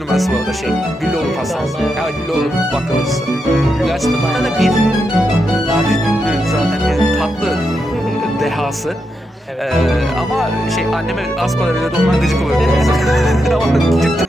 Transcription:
0.08 D2 D3 F#3 A3 F#5 F#6
0.27 D2 F#3 A3 D4 A5 A6
0.45 D2 G3 A3 F#4 G5 G6
0.64 D2 D3 F#3 A3 F#5 F#6
0.83 D2 E3 F#3 D4 E5 E6
1.02 D2 F#3 A3 F#4 F#5 F#6
1.20 E2 C#3 E3 C#4 C#5 C#6
1.39 E2 A2 G3 E4 A4 A5
1.58 E2 C#3 A3 G4 C#5 C#6
1.76 D2 D3 A3 D5 D6
1.96 D2 F#3 D4
2.15 D2 A3 F#4
2.32 B1 D3 B3 D5 D6
2.51 B1 F#3 D4 F#5 F#6
2.70 B1 E3 B3 F#4 E5 E6
2.88 B1 D3 B3 D5 D6
3.06 B1 C#3 F#3 D4 C#5 C#6
3.26 B1 D3 B3 F#4 D5 D6
3.44 C#2 C#3 E3 C#4 C#5 C#6
3.63 C#2 A#2 F#3 E4 A#4 A#5
3.81 C#2 C#3 A#3 F#4 C#5 C#6
4.00 B1 D3 B3 D5 D6
4.19 B1 F#3 D4
4.37 B1 B3 F#4
4.56 F#1 F#3 A3 F#4 F#5 F#6
4.73 A3 D4 A4 A5 A6
4.92 G#3 A3 F#4 G#5 G#6
5.10 G#1 F#3 E4 B4 F#5 F#6
5.28 E3 D4 G#4 E5 E6
5.47 F#3 E4 B4 F#5 F#6
5.66 A1 E3 E4 C#5 E5 E6
5.85 A3 C#4 E5 A5 A6
6.03 G#3 E4 C#5 G#5 G#6
6.21 A1 F#3 C#4 E5 F#5 F#6
6.41 E3 E4 C#5 E5 E6
6.59 F#3 C#4 E5 F#5 F#6
6.78 D2 F#3 D4 B4 F#5 F#6
6.98 A3 A5 A6
7.17 G#3 G#5 G#6
7.36 E2 F#3 D4 G#4 F#5 F#6
7.56 E3 E5 E6
7.76 B2 B4 B5
7.95 A1 A2 C#4 A4 A5
9.70 E2 E3 E4 G#4 E6
9.88 D2 D3 D4 D6
9.99 C#2 C#3 C#4 C#6
10.08 B1 B2 B3 B5
10.28 A1 A2 A3 A4 A5
10.47 B4
10.67 C#5
10.84 A4
11.03 B4
11.22 C#5
11.40 B1 B4 D5
11.57 B4 D5
11.76 B4 D5
11.94 C#2 F#3 A#4 E5 F#6
12.13 E3 A#4 E5 E6
12.22 D#3 D#6
12.30 C#3 A#4 E5 C#6
12.49 D2 B2 B4 F#5 B5
12.68 B4 C#5 F#5
12.86 B4 D5 F#5
13.05 D2 B4 F#5
13.23 A4 B4 F#5
13.43 B4 F#5
13.60 E2 C#3 G#4 E5 C#6
13.80 D3 G#4 E5 D6
13.99 E3 G#4 E5 E6
14.17 E2 F#3 G#4 E5 F#6

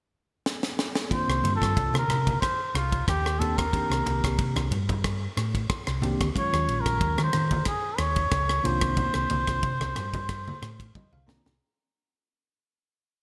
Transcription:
0.46 snare
0.63 snare
0.79 snare
0.95 snare
1.10 D#3 A#3 C4 D4 F4 C5, muted fingered electric bass stroke, kick, ride
1.28 C2, cross-stick
1.43 G2, ride, high conga
1.56 A4
1.62 G2, kick, cross-stick, ride
1.77 C2, kick, ride
1.93 C3, cross-stick, high conga
1.98 A#4
2.08 C3, cross-stick, ride, low conga
2.27 kick, ride, high conga
2.40 C5, kick, cross-stick, ride
2.74 C2 F4, cross-stick, ride
2.92 kick, ride
3.08 D#2 G4, kick, cross-stick, ride
3.26 cross-stick
3.39 D#3 A#3 C4 D4 G4 A4, ride, low conga
3.57 A#4, kick, cross-stick, ride
3.73 D#3 A#3 C4 D4 G4, kick, ride
3.90 C2, cross-stick
4.06 C2, ride, high conga
4.24 C2, kick, cross-stick, ride
4.38 C3, kick, ride
4.56 C2, cross-stick, high conga
4.71 G2, ride, low conga
4.89 kick, ride, high conga
5.04 kick, cross-stick, ride
5.37 A2, cross-stick, ride
5.55 kick, ride
5.70 kick, cross-stick, ride
5.87 C2, cross-stick
6.02 D#3 A#3 C4 D4 G4, ride, low conga
6.20 D2, kick, cross-stick, ride
6.34 D#3 F#3 G#3 C#4 F4 C#5, kick, ride
6.53 D#2, cross-stick
6.68 A#1, ride
6.81 A#4
6.86 A#1, kick, cross-stick, ride
7.01 D#2, kick, ride
7.18 D#3, cross-stick, high conga
7.23 C5
7.33 D#3, cross-stick, ride, low conga
7.51 kick, ride, high conga
7.65 G#4, kick, cross-stick, ride
7.98 D#2 C#5, cross-stick, ride
8.16 kick, ride
8.31 C#2, kick, cross-stick, ride
8.49 cross-stick
8.63 C2 D#3 A#3 C4 D4 F4 C5, ride, low conga
8.81 kick, cross-stick, ride
8.97 kick, ride, low conga
9.14 C2, cross-stick
9.30 C2, ride, high conga, low conga
9.47 C2, kick, cross-stick, ride
9.63 C3, kick, ride
9.80 C2, cross-stick, high conga
9.95 G2, cross-stick, ride, low conga
10.13 kick, ride, high conga
10.29 kick, cross-stick, ride
10.48 high conga
10.62 A2, cross-stick, ride
10.80 kick, ride
10.95 D#5, kick, high tom, high conga
11.13 C2 F5, high conga
11.27 D#3 A#3 C4 D4 F4 A#5, snare, low conga
11.46 C2, snare, low conga

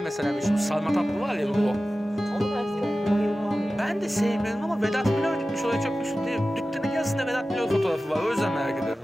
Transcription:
Already playing: E2 E4 G#4
0.22 D4
0.43 E2 G#3
0.89 D4
1.09 E2
1.54 G#3
1.74 E2
2.18 G#4
2.40 E2 G#4
2.83 D4
3.06 E2 G#3
3.51 D4
3.70 E2
4.16 G#3
4.40 E2
4.84 G#4
5.04 A2 E3 C#4 E4 G4
5.49 E4
5.72 A2 C#4
6.17 E4
6.38 A2
6.84 C#4
7.06 A2
7.50 F#4
7.70 A2 G4
8.15 E4
8.37 A2 C#4
8.82 E4

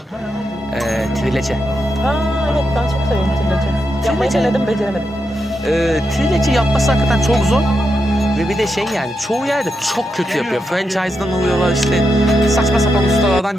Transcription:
0.14 C#2 E5 G#5 A#5
1.52 B5
3.45 A5
5.61 C#2 E5 G#5
6.31 A5
9.60 A#5
11.04 C#2 B3 G#4 E5 G#6 A6

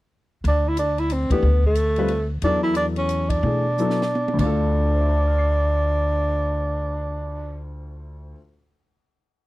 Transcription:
0.44 D2 D4, ride
0.68 E4
0.77 D4, hi-hat pedal, ride
0.98 E4, ride
1.10 C4, hi-hat pedal, ride
1.30 D#2 E3 A3 B3 D4 G4, kick, ride
1.42 D2
1.63 A3, kick
1.75 hi-hat pedal, ride
1.96 G3 C4 F4 B4, ride
2.08 ride
2.42 E2 F#3 B3 D4 E4 A4, ride
2.63 E4
2.75 D4, hi-hat pedal, ride
2.96 C#4, ride
3.09 hi-hat pedal, ride
3.29 D4, kick, ride
3.43 B2 E3 A3 D4 G#4
3.78 F#3 B3 E4 A4, hi-hat pedal
3.90 snare
4.02 snare
4.15 high tom
4.28 high tom
4.33 D2 D3
4.38 D2 A3 D4, kick, crash
4.43 F4 A4
4.93 C5
5.00 E5
5.09 A5
5.17 D6
5.28 F6
5.38 C7

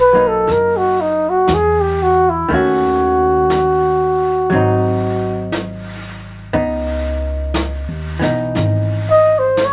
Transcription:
Already playing: B1 F#3 A#3 D#4
0.00 B4
0.13 F#3 A#3 D#4
0.28 A4
0.47 F#1, brush sweep, snare
0.52 A#4
0.77 F#4
1.01 D#4
1.29 F#4
1.47 E2, brush sweep, snare, hi-hat pedal
1.54 G#4
1.81 G4
2.03 F#4
2.30 E4
2.49 D#2 D#3 A3 C#4, brush sweep
2.54 F#4
3.50 brush sweep, snare, hi-hat pedal
4.50 G#1 F#3 C4, brush sweep
4.55 D#4
5.52 brush sweep, snare, hi-hat pedal
6.53 C#2 B3 D#4, brush sweep
7.54 brush sweep, snare, hi-hat pedal
7.89 D#2
8.20 B1 E3 B3 D#4, snare
8.55 G#1, brush sweep, snare
9.10 D#5
9.39 C5
9.57 brush sweep, snare, hi-hat pedal
9.65 C#5

